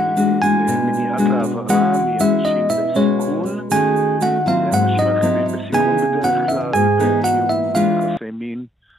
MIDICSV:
0, 0, Header, 1, 5, 480
1, 0, Start_track
1, 0, Key_signature, 4, "major"
1, 0, Tempo, 505476
1, 1600, Time_signature, 4, 2, 24, 8
1, 7759, End_track
2, 0, Start_track
2, 0, Title_t, "Tine electric piano"
2, 0, Program_c, 0, 4
2, 0, Note_on_c, 0, 78, 76
2, 396, Note_on_c, 0, 80, 85
2, 420, Note_off_c, 0, 78, 0
2, 1320, Note_off_c, 0, 80, 0
2, 1616, Note_on_c, 0, 78, 100
2, 2096, Note_on_c, 0, 76, 84
2, 2102, Note_off_c, 0, 78, 0
2, 2325, Note_on_c, 0, 75, 75
2, 2335, Note_off_c, 0, 76, 0
2, 2546, Note_off_c, 0, 75, 0
2, 2563, Note_on_c, 0, 76, 84
2, 2809, Note_off_c, 0, 76, 0
2, 2813, Note_on_c, 0, 73, 63
2, 3254, Note_off_c, 0, 73, 0
2, 3530, Note_on_c, 0, 80, 90
2, 4013, Note_on_c, 0, 78, 82
2, 4019, Note_off_c, 0, 80, 0
2, 4230, Note_off_c, 0, 78, 0
2, 4254, Note_on_c, 0, 77, 76
2, 4494, Note_off_c, 0, 77, 0
2, 4498, Note_on_c, 0, 78, 87
2, 4736, Note_off_c, 0, 78, 0
2, 4737, Note_on_c, 0, 75, 75
2, 5175, Note_off_c, 0, 75, 0
2, 5455, Note_on_c, 0, 80, 95
2, 5894, Note_off_c, 0, 80, 0
2, 5927, Note_on_c, 0, 78, 84
2, 6156, Note_on_c, 0, 76, 69
2, 6170, Note_off_c, 0, 78, 0
2, 6265, Note_off_c, 0, 76, 0
2, 6395, Note_on_c, 0, 80, 101
2, 6843, Note_off_c, 0, 80, 0
2, 6876, Note_on_c, 0, 78, 83
2, 7116, Note_on_c, 0, 76, 73
2, 7124, Note_off_c, 0, 78, 0
2, 7358, Note_on_c, 0, 77, 77
2, 7365, Note_off_c, 0, 76, 0
2, 7759, Note_off_c, 0, 77, 0
2, 7759, End_track
3, 0, Start_track
3, 0, Title_t, "Alto flute"
3, 0, Program_c, 1, 73
3, 1593, Note_on_c, 1, 66, 76
3, 2043, Note_off_c, 1, 66, 0
3, 2076, Note_on_c, 1, 64, 73
3, 2301, Note_off_c, 1, 64, 0
3, 2314, Note_on_c, 1, 63, 67
3, 2540, Note_off_c, 1, 63, 0
3, 2552, Note_on_c, 1, 64, 74
3, 2777, Note_off_c, 1, 64, 0
3, 2783, Note_on_c, 1, 61, 66
3, 3237, Note_off_c, 1, 61, 0
3, 3504, Note_on_c, 1, 68, 79
3, 3958, Note_off_c, 1, 68, 0
3, 3986, Note_on_c, 1, 66, 72
3, 4215, Note_off_c, 1, 66, 0
3, 4231, Note_on_c, 1, 65, 62
3, 4458, Note_off_c, 1, 65, 0
3, 4467, Note_on_c, 1, 66, 74
3, 4696, Note_off_c, 1, 66, 0
3, 4713, Note_on_c, 1, 63, 69
3, 5162, Note_off_c, 1, 63, 0
3, 5432, Note_on_c, 1, 68, 80
3, 5882, Note_off_c, 1, 68, 0
3, 5906, Note_on_c, 1, 66, 75
3, 6135, Note_off_c, 1, 66, 0
3, 6152, Note_on_c, 1, 64, 63
3, 6209, Note_off_c, 1, 64, 0
3, 6378, Note_on_c, 1, 68, 85
3, 6834, Note_off_c, 1, 68, 0
3, 6860, Note_on_c, 1, 66, 75
3, 7092, Note_off_c, 1, 66, 0
3, 7100, Note_on_c, 1, 64, 64
3, 7317, Note_off_c, 1, 64, 0
3, 7323, Note_on_c, 1, 65, 68
3, 7759, Note_off_c, 1, 65, 0
3, 7759, End_track
4, 0, Start_track
4, 0, Title_t, "Nylon-string guitar"
4, 0, Program_c, 2, 24
4, 0, Note_on_c, 2, 52, 64
4, 0, Note_on_c, 2, 56, 51
4, 0, Note_on_c, 2, 62, 54
4, 0, Note_on_c, 2, 66, 63
4, 118, Note_off_c, 2, 56, 0
4, 120, Note_off_c, 2, 62, 0
4, 122, Note_off_c, 2, 66, 0
4, 156, Note_on_c, 2, 56, 51
4, 161, Note_on_c, 2, 62, 50
4, 164, Note_on_c, 2, 66, 57
4, 360, Note_off_c, 2, 56, 0
4, 361, Note_off_c, 2, 62, 0
4, 364, Note_off_c, 2, 66, 0
4, 403, Note_on_c, 2, 56, 57
4, 409, Note_on_c, 2, 62, 58
4, 413, Note_on_c, 2, 66, 61
4, 612, Note_off_c, 2, 52, 0
4, 645, Note_on_c, 2, 47, 55
4, 1083, Note_off_c, 2, 56, 0
4, 1085, Note_off_c, 2, 62, 0
4, 1088, Note_off_c, 2, 66, 0
4, 1121, Note_on_c, 2, 56, 56
4, 1126, Note_on_c, 2, 62, 53
4, 1132, Note_on_c, 2, 66, 58
4, 1443, Note_off_c, 2, 56, 0
4, 1446, Note_off_c, 2, 62, 0
4, 1447, Note_off_c, 2, 66, 0
4, 1579, Note_off_c, 2, 47, 0
4, 1600, Note_on_c, 2, 52, 66
4, 1602, Note_on_c, 2, 56, 51
4, 1606, Note_on_c, 2, 66, 57
4, 1609, Note_on_c, 2, 61, 56
4, 1909, Note_off_c, 2, 56, 0
4, 1911, Note_off_c, 2, 61, 0
4, 1912, Note_off_c, 2, 66, 0
4, 2085, Note_on_c, 2, 56, 48
4, 2090, Note_on_c, 2, 61, 49
4, 2095, Note_on_c, 2, 66, 52
4, 2538, Note_off_c, 2, 52, 0
4, 2554, Note_on_c, 2, 47, 54
4, 2560, Note_off_c, 2, 56, 0
4, 2563, Note_off_c, 2, 61, 0
4, 2565, Note_off_c, 2, 66, 0
4, 2805, Note_on_c, 2, 56, 54
4, 2811, Note_on_c, 2, 66, 61
4, 2812, Note_on_c, 2, 61, 57
4, 3485, Note_off_c, 2, 56, 0
4, 3486, Note_off_c, 2, 61, 0
4, 3487, Note_off_c, 2, 66, 0
4, 3493, Note_off_c, 2, 47, 0
4, 3522, Note_on_c, 2, 51, 70
4, 3525, Note_on_c, 2, 57, 55
4, 3528, Note_on_c, 2, 61, 54
4, 3529, Note_on_c, 2, 66, 56
4, 3964, Note_off_c, 2, 57, 0
4, 3964, Note_off_c, 2, 61, 0
4, 3966, Note_off_c, 2, 66, 0
4, 3998, Note_on_c, 2, 57, 45
4, 4002, Note_on_c, 2, 61, 45
4, 4005, Note_on_c, 2, 66, 60
4, 4140, Note_off_c, 2, 57, 0
4, 4142, Note_off_c, 2, 61, 0
4, 4143, Note_off_c, 2, 66, 0
4, 4235, Note_on_c, 2, 54, 63
4, 4243, Note_on_c, 2, 60, 57
4, 4246, Note_on_c, 2, 64, 57
4, 4457, Note_off_c, 2, 51, 0
4, 4475, Note_on_c, 2, 44, 55
4, 4920, Note_off_c, 2, 54, 0
4, 4921, Note_off_c, 2, 60, 0
4, 4922, Note_off_c, 2, 64, 0
4, 4959, Note_on_c, 2, 54, 51
4, 4965, Note_on_c, 2, 60, 58
4, 4965, Note_on_c, 2, 64, 62
4, 5282, Note_off_c, 2, 54, 0
4, 5283, Note_off_c, 2, 60, 0
4, 5285, Note_off_c, 2, 64, 0
4, 5413, Note_off_c, 2, 44, 0
4, 5433, Note_on_c, 2, 49, 66
4, 5436, Note_on_c, 2, 52, 54
4, 5436, Note_on_c, 2, 59, 51
4, 5440, Note_on_c, 2, 63, 58
4, 5745, Note_off_c, 2, 52, 0
4, 5747, Note_off_c, 2, 59, 0
4, 5748, Note_off_c, 2, 63, 0
4, 5915, Note_on_c, 2, 52, 51
4, 5918, Note_on_c, 2, 59, 49
4, 5926, Note_on_c, 2, 63, 52
4, 6372, Note_off_c, 2, 49, 0
4, 6394, Note_off_c, 2, 52, 0
4, 6397, Note_off_c, 2, 59, 0
4, 6398, Note_off_c, 2, 63, 0
4, 6401, Note_on_c, 2, 44, 59
4, 6643, Note_on_c, 2, 52, 55
4, 6649, Note_on_c, 2, 59, 55
4, 6652, Note_on_c, 2, 63, 59
4, 7322, Note_off_c, 2, 52, 0
4, 7326, Note_off_c, 2, 59, 0
4, 7326, Note_off_c, 2, 63, 0
4, 7336, Note_off_c, 2, 44, 0
4, 7361, Note_on_c, 2, 52, 63
4, 7363, Note_on_c, 2, 56, 53
4, 7366, Note_on_c, 2, 62, 57
4, 7370, Note_on_c, 2, 65, 57
4, 7759, Note_off_c, 2, 52, 0
4, 7759, Note_off_c, 2, 56, 0
4, 7759, Note_off_c, 2, 62, 0
4, 7759, Note_off_c, 2, 65, 0
4, 7759, End_track
5, 0, Start_track
5, 0, Title_t, "Drums"
5, 161, Note_on_c, 9, 82, 58
5, 256, Note_off_c, 9, 82, 0
5, 409, Note_on_c, 9, 82, 27
5, 504, Note_off_c, 9, 82, 0
5, 645, Note_on_c, 9, 82, 62
5, 740, Note_off_c, 9, 82, 0
5, 888, Note_on_c, 9, 82, 27
5, 983, Note_off_c, 9, 82, 0
5, 1123, Note_on_c, 9, 82, 56
5, 1218, Note_off_c, 9, 82, 0
5, 1365, Note_on_c, 9, 82, 26
5, 1460, Note_off_c, 9, 82, 0
5, 1604, Note_on_c, 9, 82, 65
5, 1699, Note_off_c, 9, 82, 0
5, 1842, Note_on_c, 9, 82, 26
5, 1937, Note_off_c, 9, 82, 0
5, 2085, Note_on_c, 9, 82, 63
5, 2180, Note_off_c, 9, 82, 0
5, 2323, Note_on_c, 9, 82, 23
5, 2418, Note_off_c, 9, 82, 0
5, 2563, Note_on_c, 9, 82, 64
5, 2658, Note_off_c, 9, 82, 0
5, 2800, Note_on_c, 9, 82, 24
5, 2895, Note_off_c, 9, 82, 0
5, 3045, Note_on_c, 9, 82, 55
5, 3140, Note_off_c, 9, 82, 0
5, 3285, Note_on_c, 9, 82, 23
5, 3380, Note_off_c, 9, 82, 0
5, 3520, Note_on_c, 9, 82, 62
5, 3615, Note_off_c, 9, 82, 0
5, 3763, Note_on_c, 9, 82, 28
5, 3858, Note_off_c, 9, 82, 0
5, 3999, Note_on_c, 9, 82, 56
5, 4094, Note_off_c, 9, 82, 0
5, 4245, Note_on_c, 9, 82, 22
5, 4340, Note_off_c, 9, 82, 0
5, 4486, Note_on_c, 9, 82, 57
5, 4581, Note_off_c, 9, 82, 0
5, 4729, Note_on_c, 9, 82, 26
5, 4824, Note_off_c, 9, 82, 0
5, 4963, Note_on_c, 9, 82, 59
5, 5058, Note_off_c, 9, 82, 0
5, 5208, Note_on_c, 9, 82, 24
5, 5303, Note_off_c, 9, 82, 0
5, 5446, Note_on_c, 9, 82, 61
5, 5541, Note_off_c, 9, 82, 0
5, 5679, Note_on_c, 9, 82, 27
5, 5774, Note_off_c, 9, 82, 0
5, 5923, Note_on_c, 9, 82, 57
5, 6018, Note_off_c, 9, 82, 0
5, 6166, Note_on_c, 9, 82, 23
5, 6261, Note_off_c, 9, 82, 0
5, 6407, Note_on_c, 9, 82, 60
5, 6502, Note_off_c, 9, 82, 0
5, 6649, Note_on_c, 9, 82, 26
5, 6744, Note_off_c, 9, 82, 0
5, 6884, Note_on_c, 9, 82, 61
5, 6979, Note_off_c, 9, 82, 0
5, 7123, Note_on_c, 9, 82, 25
5, 7218, Note_off_c, 9, 82, 0
5, 7363, Note_on_c, 9, 82, 62
5, 7458, Note_off_c, 9, 82, 0
5, 7606, Note_on_c, 9, 82, 25
5, 7701, Note_off_c, 9, 82, 0
5, 7759, End_track
0, 0, End_of_file